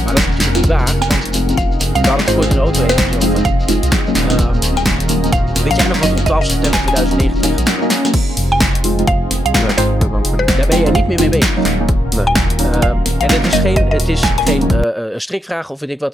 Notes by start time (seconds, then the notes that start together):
Already playing: C#4 A#4 D#5 F#5
0.08 D#1, closed hi-hat, shekere
0.17 kick, snare, closed hi-hat, shekere
0.32 shekere
0.40 F1, snare, open hi-hat, shekere
0.55 G#3 C4 D#4 F4, snare, shekere
0.63 C4 D#4 F4 G#4, kick, closed hi-hat, shekere
0.75 G#4, shekere
0.87 F1, open hi-hat, shekere
1.02 G#5, snare, shekere
1.06 F5, shekere
1.11 kick, snare, closed hi-hat
1.25 D#5, closed hi-hat, shekere
1.33 G#3 C4 D#4 F4, open hi-hat, shekere
1.49 G#3 C4 D#4 F4, closed hi-hat, shekere
1.57 F1 F5, kick, closed hi-hat, shekere
1.72 shekere
1.80 F1, snare, open hi-hat, shekere
1.95 C2 F5, closed hi-hat, shekere
2.04 G#3 C4 D#4 F4 F5, kick, snare, closed hi-hat, shekere
2.19 snare, shekere
2.28 G#1 G#3 C4 D#4 F4 C5, open hi-hat, shekere
2.42 snare, shekere
2.51 kick, closed hi-hat, shekere
2.66 shekere
2.74 F1, open hi-hat, shekere
2.89 C5, snare, shekere
2.98 kick, snare, closed hi-hat, shekere
3.13 closed hi-hat, shekere
3.21 G#3 C4 D#4 F4, open hi-hat, shekere
3.36 G#3 C4 D#4 F4, closed hi-hat, shekere
3.45 F1 F5, kick, closed hi-hat, shekere
3.60 shekere
3.68 F1 G#3 C4 D#4 F4, snare, open hi-hat, shekere
3.83 C2, closed hi-hat, shekere
3.91 kick, snare, closed hi-hat, shekere
4.06 F#3 A#3 C#4 D#4, shekere
4.15 D#1 C#4 F#4 A#4, snare, open hi-hat, shekere
4.30 F#3 A#3 C#4 D#4, snare, shekere
4.39 kick, closed hi-hat, shekere
4.50 A#4
4.54 shekere
4.62 D#1, open hi-hat, shekere
4.77 G#5, snare, shekere
4.85 kick, snare, closed hi-hat, shekere
5.00 closed hi-hat, shekere
5.09 F#3 A#3 C#4 D#4, open hi-hat, shekere
5.24 F#3 A#3 C#4 D#4, closed hi-hat, shekere
5.33 D#1 F5, kick, closed hi-hat, shekere
5.47 shekere
5.56 D#1, snare, open hi-hat, shekere
5.71 A#1 F5, closed hi-hat, shekere
5.79 F#3 A#3 C#4 D#4 F5, kick, snare, closed hi-hat, shekere
5.94 snare, shekere
6.03 F#1 F#3 A#3 C#4 D#4 D#5, open hi-hat, shekere
6.17 snare, shekere
6.26 D#5, kick, closed hi-hat, shekere
6.41 D#5, shekere
6.49 D#1, open hi-hat, shekere
6.64 snare, shekere
6.73 G#5, kick, snare, closed hi-hat, shekere
6.88 G#5, closed hi-hat, shekere
6.96 F#3 A#3 C#4 D#4, open hi-hat, shekere
7.11 F#3 A#3 C#4 D#4, closed hi-hat, shekere
7.20 D#1, kick, closed hi-hat, shekere
7.35 shekere
7.43 D#1 F#3 A#3 C#4 D#4, snare, open hi-hat, shekere
7.58 A#1, closed hi-hat, shekere
7.66 snare, closed hi-hat, shekere
7.82 F#3 A#3 C#4 D#4, shekere
7.90 snare, open hi-hat, shekere
8.05 F#3 A#3 C#4 D#4, snare, shekere
8.14 C4 D#4 F4 G#4, kick, closed hi-hat, crash
8.29 G#4
8.37 F1, open hi-hat
8.52 G#5
8.57 F5, kick, snare, closed hi-hat
8.75 closed hi-hat
8.84 G#3 C4 D#4 F4, open hi-hat
8.99 G#3 C4 D#4 F4, closed hi-hat
9.07 F1 F5, kick, closed hi-hat
9.31 F1, snare, open hi-hat
9.46 C2 F5, closed hi-hat
9.54 G#3 C4 D#4 F4 F5, kick, snare, closed hi-hat
9.69 snare
9.78 G#1 G#3 C4 D#4 F4 C5, snare, open hi-hat
10.01 kick, closed hi-hat
10.25 F1, open hi-hat
10.39 C5
10.48 kick, snare, closed hi-hat
10.63 closed hi-hat
10.72 G#3 C4 D#4 F4, snare, open hi-hat
10.86 G#3 C4 D#4 F4, closed hi-hat
10.95 F1 F5, kick, closed hi-hat
11.18 F1 G#3 C4 D#4 F4, snare, open hi-hat
11.33 C2, closed hi-hat
11.42 kick, snare, closed hi-hat
11.57 F#3 A#3 C#4 D#4
11.65 D#1 C#4 F4 F#4 A#4, snare, open hi-hat
11.80 F#3 A#3 C#4 D#4
11.89 kick, closed hi-hat
11.97 A#4
12.12 D#1, open hi-hat
12.27 G#5
12.35 kick, snare, closed hi-hat
12.50 closed hi-hat
12.59 F#3 A#3 C#4 D#4, open hi-hat
12.74 F#3 A#3 C#4 D#4, closed hi-hat
12.82 D#1 F5, kick, closed hi-hat
13.06 D#1, snare, open hi-hat
13.21 A#1 F5, closed hi-hat
13.29 F#3 A#3 C#4 D#4 F5, kick, snare, closed hi-hat
13.44 snare
13.53 F#1 F#3 A#3 C#4 D#4 D#5, snare, open hi-hat
13.76 D#5, kick, closed hi-hat
13.91 D#5
14.00 D#1, open hi-hat
14.23 G#5, kick, snare, closed hi-hat
14.38 G#5, closed hi-hat
14.47 F#3 A#3 C#4 D#4, snare, open hi-hat
14.61 F#3 A#3 C#4 D#4, closed hi-hat
14.70 D#1, kick, closed hi-hat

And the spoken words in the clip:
Maar dat is natuurlijk niet waar, want we hadden het er kort in de auto eventjes over. Um, weet jij nog wat er op 12 september 2019 gebeurde? Nee, ben bang voor niet. Daar ben jij niet meer mee bezig. Nee. Uh, en het is geen, het is geen uh, strikvraag of weet ik wat.